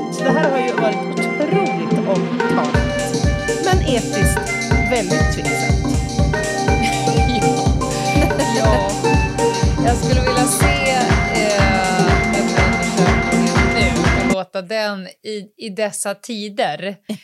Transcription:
Already playing: F3 A#3 C4 D#4 F4 G4 A4 C5 G5 C6, riser
0.19 D#5, closed hi-hat
0.28 F3 A#3 D#4 A#4
0.43 cross-stick, closed hi-hat
0.53 G5
0.68 closed hi-hat
0.78 F3 A#3 D#4 G4 G5, cross-stick
0.92 closed hi-hat
1.17 F3 A#3 D#4 G4 F5, closed hi-hat
1.42 closed hi-hat
1.51 F3 A#3 D#4 G4 G5
1.66 closed hi-hat
1.91 F3 A#3 D#4 A4, closed hi-hat
2.15 F3 A#3 D#4 G4, closed hi-hat
2.40 A#4, cross-stick, closed hi-hat
2.49 F3 A#3 D#4 G4
2.65 closed hi-hat
2.74 C3 D#3 A#3 C4 D4 G4 A#4 D5 G5, kick, cross-stick, tambourine, riser
2.89 tambourine
2.99 open hi-hat
3.13 D#3 C4 D4 A#4, tambourine
3.24 D5, kick, tambourine
3.32 G4
3.39 tambourine
3.48 D#3 C4 D4 A#4, open hi-hat
3.63 tambourine
3.73 kick, tambourine
3.83 D#3 D5
3.87 C4 D4 C5, open hi-hat, tambourine
3.97 open hi-hat
4.12 D5, tambourine
4.22 D#3 C4 D4 D5, kick, tambourine
4.36 cross-stick, tambourine
4.46 F5, open hi-hat
4.61 tambourine
4.71 D#3 C4 D4 A#4 F5, kick, cross-stick, tambourine
4.85 tambourine
4.96 open hi-hat
5.10 D#3 C4 D4 A#4 D#5, tambourine
5.20 kick, tambourine
5.34 tambourine
5.45 D#3 C4 D4 A#4 F5, open hi-hat
5.60 tambourine
5.69 kick, tambourine
5.84 D#3 C4 D4 C5, tambourine
5.94 kick, open hi-hat
6.09 tambourine
6.18 D#3 C4 D4 D5, kick, tambourine
6.33 D#5, cross-stick, tambourine
6.43 open hi-hat
6.58 tambourine
6.68 D#3 C4 D4 A#4 G5, kick, cross-stick, tambourine
6.83 tambourine
6.93 open hi-hat
7.07 D#3 C4 D4 A#4, tambourine
7.17 G5, kick, tambourine
7.32 tambourine
7.41 D#3 C4 D4 A#4, open hi-hat
7.56 tambourine
7.66 kick, tambourine
7.81 D#3 C4 D4 C5, open hi-hat, tambourine
7.91 open hi-hat
8.05 G5, tambourine
8.15 D#3 C4 D4 D5, kick, tambourine
8.30 cross-stick, tambourine
8.40 A#5, open hi-hat
8.55 tambourine
8.64 D#3 C4 D4 A#4 A#5, kick, cross-stick, tambourine
8.80 tambourine
8.89 open hi-hat
9.04 D#3 C4 D4 A#4 A5, tambourine
9.14 kick, tambourine
9.28 tambourine
9.38 D#3 C4 D4 A#4 A#5, open hi-hat
9.54 tambourine
9.63 kick, tambourine
9.77 D#3 C4 D4 C5, tambourine
9.88 kick, open hi-hat
10.02 D#3 C4 D4 A#4, tambourine
10.12 kick, tambourine
10.27 D6, cross-stick, tambourine
10.36 D#3 C4 D4 A#4, open hi-hat
10.51 tambourine
10.61 F3 A#3 C4 D#4 F4 G4 F5, kick, clap, tambourine
10.76 C5, closed hi-hat, tambourine
10.86 open hi-hat
11.01 F3 A#3 D#4 G4, closed hi-hat, tambourine
11.10 F5, kick, clap, tambourine
11.24 tambourine
11.35 F3 A#3 D#4 G4, open hi-hat
11.50 closed hi-hat, tambourine
11.59 F3 A#3 D#4 G4 F5, kick, clap, tambourine
11.74 open hi-hat, tambourine
11.83 G5, open hi-hat
11.99 F3 A#3 D#4 G4, closed hi-hat, tambourine
12.09 F5, kick, clap, tambourine
12.24 closed hi-hat, tambourine
12.33 F3 A#3 D#4 G4, open hi-hat
12.48 closed hi-hat, tambourine
12.58 F3 A#3 D#4 G4 F5, kick, clap, tambourine
12.73 closed hi-hat, tambourine
12.83 open hi-hat
12.97 F3 A#3 D#4 G4, closed hi-hat, tambourine
13.07 F5, kick, clap
13.22 tambourine
13.32 F3 A#3 D#4 G4, open hi-hat
13.47 closed hi-hat, tambourine
13.56 F3 A#3 D#4 G4 F5, kick, clap, tambourine
13.71 closed hi-hat, tambourine
13.81 kick, open hi-hat
13.95 F3 A#3 D#4 G4, closed hi-hat, tambourine
14.05 F5, kick, clap, tambourine
14.20 closed hi-hat, tambourine
14.30 F3 A#3 D#4 G4, open hi-hat

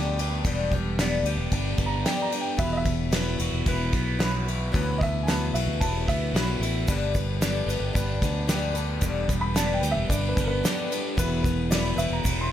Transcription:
Already playing: D2 G2 D3 G3 B3 D4 G4 D5
0.18 G3 B3 D4 G4, ride
0.45 E1 G2 D3 G3 B3 D4 G4, kick, ride
0.71 G3 B3 D4 G4, kick, ride
0.99 G2 D3 G3 B3 D4 G4, snare, ride
1.23 D2 D4 G4, ride
1.28 G3 B3
1.37 E1
1.50 G1 G3 B3 D4 G4, kick, ride
1.78 G1 B3, kick, ride
1.86 A#5
2.04 G2 D3 G3 B3 D4 G4 G5, snare, ride
2.22 A#5
2.31 G3 B3 D4 G4, ride
2.41 G5
2.57 E1 E2 E3 F#3 B3 E4 B4 E5, kick, ride
2.72 D#5
2.77 E5
2.84 B3 E4 B4, kick, ride
3.11 E3 F#3 B3 E4 B4, snare, ride
3.38 E1 B3 E4 F#4 B4, ride
3.52 E1
3.66 E1 F#3 B3 E4 B4, kick, ride
3.93 B1 B3, kick, ride
4.19 E3 F#3 B3 E4 F#4 B4, snare, ride
4.46 B3 E4 B4, ride
4.72 D2 E3 F#3 B3 E4 B4, kick, ride
4.76 E2
4.98 E4 B4 D#5, kick, ride
5.03 B3 E5
5.23 G#5 A5
5.27 E3 F#3 B3 E4 B4, snare, ride
5.54 B1 E4 F#4 B4 E5, ride
5.58 B3
5.67 D2
5.80 E1 F#3 B3 E4 B4 A5, kick, ride
6.08 D2 B3 E5, kick, ride
6.33 B1 E3 F#3 B3 E4 F#4 B4, snare, ride
6.60 A1 B4, ride
6.64 B3 E4
6.88 G1 G2 D3 G3 B3 D4 B4, kick, ride, shaker
7.14 G3 B3 D4 B4, kick, ride, shaker
7.41 G2 D3 G3 B3 D4 B4, snare, ride, shaker
7.67 G1 B3 D4 G4 B4, ride, shaker
7.71 G3
7.80 G1
7.93 G1 G3 B3 D4 B4, kick, ride, shaker
8.21 D2 B3, kick, ride, shaker
8.47 G2 D3 G3 B3 D4 G4 B4, snare, ride, shaker
8.73 G3 B3 D4 B4, ride, shaker
9.01 E1 G2 D3 G3 B3 D4 B4, kick, ride, shaker
9.28 G3 B3 D4 B4, kick, ride, shaker
9.41 B5
9.54 G2 D3 G3 B3 D4 B4 A5, snare, ride, shaker
9.73 G5
9.80 D2 G3 B3 D4 G4 B4, ride, shaker
9.91 E1 E5
10.06 G1 G3 B3 D4 B4 D5, kick, ride
10.12 shaker
10.29 B4
10.37 G1 B3, kick, ride, shaker
10.44 A#4 B4
10.63 G2 D3 G3 B3 D4 G4 B4, snare, ride, shaker
10.90 G3 B3 D4 B4, ride, shaker
11.17 E1 E2 E3 F#3 B3 E4 B4, kick, ride, shaker
11.43 B3 E4 B4, kick, ride, shaker
11.71 E3 F#3 B3 E4 B4 D5, snare, ride, shaker
11.96 E1 B3 E4 F#4 B4 E5, ride, shaker
12.10 E1 A#5
12.23 E1 F#3 B3 E4 B4, kick, ride, shaker
12.41 C6

